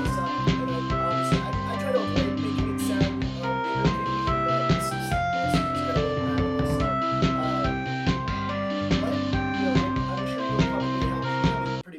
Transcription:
<<
  \new Staff \with { instrumentName = "Melodica" } { \time 4/4 \key c \major \tempo 4 = 142 c''4 c''4 e''4 c''4 | d''4. r2 r8 | bes'4 c''4 e''8. e''8. g''8 | f''4 e''4 d''4 d''4 |
e''4 e''4 g''4 c''4 | d''4 d''4 g''4 c''4 | d''8 c''8 bes'8 c''4 bes'4 bes'8 | }
  \new Staff \with { instrumentName = "Clean electric guitar" } { \time 4/4 \key c \major c8 d'16 e'16 c'8 e'8 g'8 c'8 g'8 g8 | g8 d'8 c'8 d'8 g'8 c'8 g'8 c8 | c8 e'8 bes8 e'8 g'8 bes8 g'8 e'8 | f8 c'16 d'16 c'8 d'8 a'8 c'8 a'8 d'8 |
c8 e'8 c'8 e'8 g'8 c'8 g'8 g8 | g8 d'8 c'8 d'8 g'8 c'8 f'16 g'16 c8 | c8 e'8 c'8 e'8 bes'8 c'8 bes'8 e'8 | }
  \new Staff \with { instrumentName = "Picked electric bass" } { \clef bass \time 4/4 \key c \major c,8 r16 c,16 c,8 c,8 c,8 c8 c,8 g,,8~ | g,,8 r16 g,,16 g,,8 g,,8 g,,8 g,8 g,,8 c,8~ | c,8 r16 c,16 r8 c,8 c,8 c8 c,8 c,8 | f,,8 r16 f,,16 f,,8 f,,8 f,,8 f,8 f,,8 f,,8 |
c,8 r16 c,16 c,8 c,8 c,8 c8 c,8 g,,8~ | g,,8 r16 g,,16 g,,8 g,,8 g,,8 g,8 g,,8 c,8~ | c,8 r16 c,16 c,8 c,8 c,8 c8 c,8 c,8 | }
  \new DrumStaff \with { instrumentName = "Drums" } \drummode { \time 4/4 <hhp bd cymr>8 hho8 <hhp bd cymr sn>8 hho8 <hhp bd cymr>8 hho8 <hhp bd cymr sn>8 <hho bd>8 | <hhp cymr>8 hho8 <hhp bd cymr sn>8 hho8 <hhp bd cymr>8 hho8 <hhp bd cymr sn>8 <hho bd>8 | <hhp cymr>8 hho8 <hhp bd cymr sn>8 hho8 <hhp bd cymr>8 hho8 <hhp bd cymr sn>8 hho8 | <hhp bd cymr>8 hho8 <hhp bd cymr sn>8 hho8 <bd sn>8 tommh16 tommh16 <bd toml>8 tomfh16 tomfh16 |
<hhp bd cymr>8 hho8 <hhp bd cymr sn>8 hho8 <hhp bd cymr>8 hho8 <hhp bd cymr sn>8 <cymc bd>8 | <hhp cymr>8 hho8 <hhp bd cymr sn>8 hho8 <hhp bd cymr>8 hho8 <hhp bd cymr sn>8 <hho bd>8 | <hhp cymr>8 hho8 <hhp bd cymr sn>8 hho8 <hhp bd cymr>8 hho8 <hhp bd cymr sn>8 hho8 | }
>>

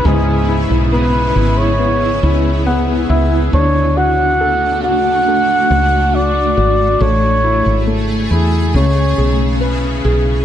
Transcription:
<<
  \new Staff \with { instrumentName = "Flugelhorn" } { \time 4/4 \key cis \phrygian \tempo 4 = 69 gis'8. r16 b'8. cis''4. r8. | cis''8 fis''4 fis''4. d''4 | cis''4~ cis''16 r16 gis'8 cis''4 r4 | }
  \new Staff \with { instrumentName = "Felt piano" } { \time 4/4 \key cis \phrygian <gis, b e'>8 e'8 b8 e'8 b8 e'8 <b fis''>8 <e' e''>8 | d'8 fis'8 a'8 fis'8 a8 fis'4 fis'8 | a8 e'8 a8 e'8 cis8 gis'8 b'8 gis'8 | }
  \new Staff \with { instrumentName = "Ambient pad" } { \time 4/4 \key cis \phrygian << { gis'1 | a1 | gis'1 | } \\ { <cis b e'>1 | <d' fis'>1 | a2 <cis b e'>2 | } >> }
  \new Staff \with { instrumentName = "Fretless electric bass" } { \clef bass \time 4/4 \key cis \phrygian cis,8. b,,8. gis,,4 cis,4 cis,8 | d,2~ d,8 cis,4 gis,,8 | a,,8. gis,,8. e,8 cis,8 b,,4 b,,8 | }
>>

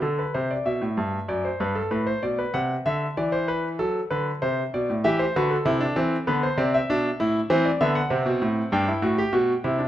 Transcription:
<<
  \new Staff \with { instrumentName = "Grand piano" } { \time 4/4 \key d \dorian \tempo 4 = 97 << { a'16 b'16 c''16 d''16 e''4 d''16 c''16 b'16 a'16 b'16 c''16 d''16 b'16 | fis''8 e''8 d''16 c''16 b'8 a'8 b'8 c''8 d''8 | e''16 c''16 b'16 a'4~ a'16 b'16 c''16 d''16 e''4~ e''16 | c''16 d''16 e''16 fis''4~ fis''16 g''2 | } \\ { r1 | r1 | g'8 fis'8 e'16 d'16 c'8 b8 c'8 d'8 e'8 | c'8 b8 c'4 d'16 e'16 fis'16 g'16 fis'8 e'16 d'16 | } >> }
  \new Staff \with { instrumentName = "Grand piano" } { \clef bass \time 4/4 \key d \dorian d8 c8 b,16 a,16 g,8 fis,8 g,8 a,8 b,8 | c8 d8 e4 fis8 d8 c8 b,16 a,16 | e8 d8 c8 e8 d8 c8 b,8 a,8 | e8 d8 c16 b,16 a,8 g,8 a,8 b,8 c8 | }
>>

